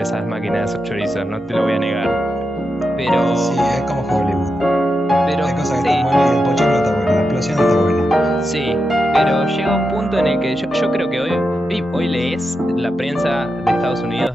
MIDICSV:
0, 0, Header, 1, 2, 480
1, 0, Start_track
1, 0, Key_signature, -5, "minor"
1, 0, Tempo, 531444
1, 446, Time_signature, 3, 2, 24, 8
1, 1395, Tempo, 514139
1, 4275, Tempo, 505476
1, 5715, Tempo, 472069
1, 6191, Key_signature, -2, "major"
1, 6675, Tempo, 522193
1, 8595, Tempo, 500000
1, 9555, Tempo, 564440
1, 10515, Tempo, 634249
1, 11475, Tempo, 581959
1, 11955, Tempo, 519031
1, 12985, End_track
2, 0, Start_track
2, 0, Title_t, "Grand piano"
2, 0, Program_c, 0, 0
2, 0, Note_on_c, 0, 53, 32
2, 0, Note_on_c, 0, 58, 33
2, 0, Note_on_c, 0, 62, 38
2, 0, Note_on_c, 0, 70, 55
2, 0, Note_on_c, 0, 74, 54
2, 0, Note_on_c, 0, 79, 66
2, 404, Note_off_c, 0, 70, 0
2, 405, Note_off_c, 0, 74, 0
2, 407, Note_off_c, 0, 53, 0
2, 410, Note_off_c, 0, 58, 0
2, 410, Note_off_c, 0, 62, 0
2, 427, Note_on_c, 0, 77, 59
2, 435, Note_off_c, 0, 79, 0
2, 435, Note_on_c, 0, 70, 51
2, 436, Note_on_c, 0, 73, 45
2, 440, Note_on_c, 0, 34, 47
2, 618, Control_c, 0, 64, 127
2, 886, Note_off_c, 0, 70, 0
2, 887, Note_off_c, 0, 73, 0
2, 908, Note_off_c, 0, 34, 0
2, 914, Note_on_c, 0, 75, 65
2, 916, Note_off_c, 0, 77, 0
2, 927, Note_on_c, 0, 53, 28
2, 930, Note_on_c, 0, 58, 33
2, 935, Note_on_c, 0, 61, 34
2, 1360, Note_off_c, 0, 53, 0
2, 1361, Note_off_c, 0, 58, 0
2, 1364, Note_off_c, 0, 61, 0
2, 1382, Note_on_c, 0, 73, 70
2, 1390, Note_off_c, 0, 75, 0
2, 1390, Note_on_c, 0, 70, 53
2, 1394, Note_on_c, 0, 65, 54
2, 1396, Note_on_c, 0, 53, 47
2, 1403, Note_on_c, 0, 58, 42
2, 1405, Control_c, 0, 64, 0
2, 1409, Note_on_c, 0, 61, 49
2, 1823, Note_off_c, 0, 53, 0
2, 1824, Note_off_c, 0, 70, 0
2, 1826, Note_off_c, 0, 58, 0
2, 1826, Note_off_c, 0, 65, 0
2, 1829, Note_off_c, 0, 61, 0
2, 1846, Note_on_c, 0, 77, 75
2, 1848, Note_off_c, 0, 73, 0
2, 1858, Note_on_c, 0, 70, 60
2, 1860, Note_on_c, 0, 37, 50
2, 1862, Note_on_c, 0, 73, 62
2, 2057, Control_c, 0, 64, 127
2, 2328, Note_off_c, 0, 37, 0
2, 2347, Note_on_c, 0, 53, 35
2, 2353, Note_on_c, 0, 58, 34
2, 2356, Note_on_c, 0, 61, 32
2, 2555, Note_off_c, 0, 70, 0
2, 2557, Note_off_c, 0, 73, 0
2, 2577, Note_on_c, 0, 75, 69
2, 2586, Note_off_c, 0, 77, 0
2, 2801, Note_off_c, 0, 53, 0
2, 2804, Note_off_c, 0, 58, 0
2, 2805, Note_off_c, 0, 61, 0
2, 2816, Note_on_c, 0, 82, 82
2, 2828, Note_off_c, 0, 75, 0
2, 2831, Note_on_c, 0, 77, 67
2, 2833, Note_on_c, 0, 73, 63
2, 2837, Note_on_c, 0, 53, 52
2, 2839, Note_on_c, 0, 58, 51
2, 2844, Control_c, 0, 64, 0
2, 2845, Note_on_c, 0, 61, 55
2, 3272, Note_off_c, 0, 53, 0
2, 3273, Note_off_c, 0, 58, 0
2, 3274, Note_off_c, 0, 73, 0
2, 3274, Note_off_c, 0, 77, 0
2, 3276, Note_off_c, 0, 61, 0
2, 3288, Note_on_c, 0, 80, 78
2, 3299, Note_off_c, 0, 82, 0
2, 3300, Note_on_c, 0, 73, 61
2, 3300, Note_on_c, 0, 77, 60
2, 3308, Note_on_c, 0, 37, 54
2, 3463, Control_c, 0, 64, 127
2, 3753, Note_off_c, 0, 73, 0
2, 3754, Note_off_c, 0, 77, 0
2, 3771, Note_on_c, 0, 78, 68
2, 3777, Note_off_c, 0, 37, 0
2, 3782, Note_off_c, 0, 80, 0
2, 3790, Note_on_c, 0, 53, 36
2, 3793, Note_on_c, 0, 56, 39
2, 3795, Note_on_c, 0, 61, 37
2, 4237, Note_off_c, 0, 53, 0
2, 4238, Note_off_c, 0, 56, 0
2, 4239, Note_off_c, 0, 61, 0
2, 4248, Note_on_c, 0, 77, 79
2, 4257, Note_on_c, 0, 68, 69
2, 4258, Note_on_c, 0, 73, 65
2, 4265, Note_off_c, 0, 78, 0
2, 4266, Note_on_c, 0, 53, 50
2, 4270, Note_on_c, 0, 56, 54
2, 4273, Note_on_c, 0, 61, 57
2, 4287, Control_c, 0, 64, 0
2, 4702, Note_off_c, 0, 53, 0
2, 4702, Note_off_c, 0, 68, 0
2, 4702, Note_off_c, 0, 73, 0
2, 4704, Note_off_c, 0, 56, 0
2, 4706, Note_off_c, 0, 61, 0
2, 4709, Note_off_c, 0, 77, 0
2, 4714, Note_on_c, 0, 80, 88
2, 4721, Note_on_c, 0, 73, 69
2, 4723, Note_on_c, 0, 77, 68
2, 4732, Note_on_c, 0, 41, 61
2, 4906, Control_c, 0, 64, 127
2, 5206, Note_off_c, 0, 41, 0
2, 5217, Note_on_c, 0, 53, 42
2, 5218, Note_on_c, 0, 56, 41
2, 5226, Note_on_c, 0, 61, 46
2, 5429, Note_off_c, 0, 73, 0
2, 5429, Note_off_c, 0, 77, 0
2, 5450, Note_on_c, 0, 78, 96
2, 5463, Note_off_c, 0, 80, 0
2, 5673, Note_off_c, 0, 53, 0
2, 5673, Note_off_c, 0, 56, 0
2, 5677, Note_off_c, 0, 61, 0
2, 5691, Note_on_c, 0, 80, 98
2, 5700, Note_on_c, 0, 77, 74
2, 5701, Note_on_c, 0, 73, 72
2, 5702, Note_off_c, 0, 78, 0
2, 5706, Note_on_c, 0, 53, 61
2, 5709, Note_on_c, 0, 56, 61
2, 5714, Note_on_c, 0, 61, 63
2, 5730, Control_c, 0, 64, 0
2, 6136, Note_off_c, 0, 77, 0
2, 6145, Note_off_c, 0, 53, 0
2, 6147, Note_off_c, 0, 56, 0
2, 6149, Note_off_c, 0, 61, 0
2, 6149, Note_off_c, 0, 73, 0
2, 6151, Note_on_c, 0, 77, 101
2, 6167, Note_on_c, 0, 74, 77
2, 6170, Note_on_c, 0, 69, 70
2, 6172, Note_on_c, 0, 38, 62
2, 6178, Note_off_c, 0, 80, 0
2, 6346, Control_c, 0, 64, 127
2, 6628, Note_off_c, 0, 74, 0
2, 6630, Note_off_c, 0, 69, 0
2, 6650, Note_on_c, 0, 75, 81
2, 6651, Note_off_c, 0, 38, 0
2, 6655, Note_off_c, 0, 77, 0
2, 6673, Note_on_c, 0, 57, 43
2, 6674, Note_on_c, 0, 53, 42
2, 6679, Note_on_c, 0, 62, 45
2, 7110, Note_off_c, 0, 53, 0
2, 7110, Note_off_c, 0, 57, 0
2, 7112, Note_off_c, 0, 62, 0
2, 7120, Note_on_c, 0, 74, 97
2, 7129, Note_on_c, 0, 65, 74
2, 7131, Note_on_c, 0, 69, 72
2, 7136, Note_off_c, 0, 75, 0
2, 7138, Note_on_c, 0, 57, 61
2, 7140, Note_on_c, 0, 53, 57
2, 7144, Note_on_c, 0, 62, 68
2, 7158, Control_c, 0, 64, 0
2, 7593, Note_off_c, 0, 65, 0
2, 7594, Note_off_c, 0, 69, 0
2, 7596, Note_off_c, 0, 57, 0
2, 7597, Note_off_c, 0, 53, 0
2, 7599, Note_off_c, 0, 62, 0
2, 7612, Note_on_c, 0, 79, 89
2, 7624, Note_off_c, 0, 74, 0
2, 7624, Note_on_c, 0, 70, 74
2, 7626, Note_on_c, 0, 75, 75
2, 7631, Note_on_c, 0, 39, 59
2, 7816, Control_c, 0, 64, 127
2, 8100, Note_off_c, 0, 39, 0
2, 8120, Note_on_c, 0, 51, 48
2, 8123, Note_on_c, 0, 55, 46
2, 8126, Note_on_c, 0, 58, 45
2, 8319, Note_off_c, 0, 70, 0
2, 8320, Note_off_c, 0, 75, 0
2, 8341, Note_on_c, 0, 77, 99
2, 8349, Note_off_c, 0, 79, 0
2, 8559, Note_off_c, 0, 51, 0
2, 8561, Note_off_c, 0, 55, 0
2, 8562, Note_off_c, 0, 58, 0
2, 8574, Note_on_c, 0, 79, 97
2, 8584, Note_off_c, 0, 77, 0
2, 8584, Note_on_c, 0, 70, 71
2, 8584, Note_on_c, 0, 75, 66
2, 8592, Note_on_c, 0, 51, 64
2, 8595, Note_on_c, 0, 55, 61
2, 8597, Note_on_c, 0, 58, 65
2, 8606, Control_c, 0, 64, 0
2, 9024, Note_off_c, 0, 51, 0
2, 9024, Note_off_c, 0, 70, 0
2, 9025, Note_off_c, 0, 55, 0
2, 9025, Note_off_c, 0, 75, 0
2, 9026, Note_off_c, 0, 58, 0
2, 9046, Note_on_c, 0, 77, 80
2, 9052, Note_off_c, 0, 79, 0
2, 9059, Note_on_c, 0, 36, 61
2, 9273, Control_c, 0, 64, 127
2, 9535, Note_on_c, 0, 75, 74
2, 9538, Note_off_c, 0, 36, 0
2, 9546, Note_off_c, 0, 77, 0
2, 9548, Note_on_c, 0, 70, 55
2, 9548, Note_on_c, 0, 72, 47
2, 9552, Note_on_c, 0, 51, 44
2, 9553, Note_on_c, 0, 58, 37
2, 9560, Note_on_c, 0, 60, 45
2, 9562, Control_c, 0, 64, 0
2, 9985, Note_off_c, 0, 70, 0
2, 9985, Note_off_c, 0, 72, 0
2, 9986, Note_off_c, 0, 51, 0
2, 9986, Note_off_c, 0, 58, 0
2, 9990, Note_off_c, 0, 60, 0
2, 10006, Note_on_c, 0, 74, 83
2, 10012, Note_off_c, 0, 75, 0
2, 10024, Note_on_c, 0, 51, 50
2, 10025, Note_on_c, 0, 58, 52
2, 10027, Note_on_c, 0, 60, 50
2, 10482, Note_off_c, 0, 51, 0
2, 10482, Note_off_c, 0, 58, 0
2, 10483, Note_off_c, 0, 60, 0
2, 10500, Note_on_c, 0, 72, 65
2, 10507, Note_off_c, 0, 74, 0
2, 10511, Note_on_c, 0, 69, 51
2, 10512, Note_on_c, 0, 41, 53
2, 10512, Note_on_c, 0, 65, 50
2, 10664, Control_c, 0, 64, 127
2, 10976, Note_off_c, 0, 41, 0
2, 10996, Note_on_c, 0, 53, 33
2, 10999, Note_on_c, 0, 57, 35
2, 11002, Note_on_c, 0, 60, 37
2, 11443, Note_off_c, 0, 65, 0
2, 11443, Note_off_c, 0, 69, 0
2, 11447, Note_off_c, 0, 53, 0
2, 11448, Note_off_c, 0, 57, 0
2, 11450, Note_off_c, 0, 60, 0
2, 11468, Note_off_c, 0, 72, 0
2, 11487, Control_c, 0, 64, 0
2, 11487, Note_on_c, 0, 53, 46
2, 11487, Note_on_c, 0, 57, 48
2, 11491, Note_on_c, 0, 60, 50
2, 11927, Note_off_c, 0, 53, 0
2, 11928, Note_off_c, 0, 57, 0
2, 11929, Note_off_c, 0, 60, 0
2, 11951, Note_on_c, 0, 74, 85
2, 11966, Note_on_c, 0, 34, 60
2, 12156, Control_c, 0, 64, 127
2, 12426, Note_on_c, 0, 79, 91
2, 12429, Note_off_c, 0, 34, 0
2, 12436, Note_off_c, 0, 74, 0
2, 12445, Note_on_c, 0, 53, 47
2, 12452, Note_on_c, 0, 58, 46
2, 12452, Note_on_c, 0, 62, 52
2, 12885, Note_off_c, 0, 53, 0
2, 12888, Note_off_c, 0, 58, 0
2, 12888, Note_off_c, 0, 62, 0
2, 12904, Note_on_c, 0, 77, 77
2, 12913, Note_off_c, 0, 79, 0
2, 12916, Note_on_c, 0, 53, 63
2, 12924, Note_on_c, 0, 58, 64
2, 12927, Control_c, 0, 64, 0
2, 12928, Note_on_c, 0, 62, 68
2, 12985, Note_off_c, 0, 53, 0
2, 12985, Note_off_c, 0, 58, 0
2, 12985, Note_off_c, 0, 62, 0
2, 12985, Note_off_c, 0, 77, 0
2, 12985, End_track
0, 0, End_of_file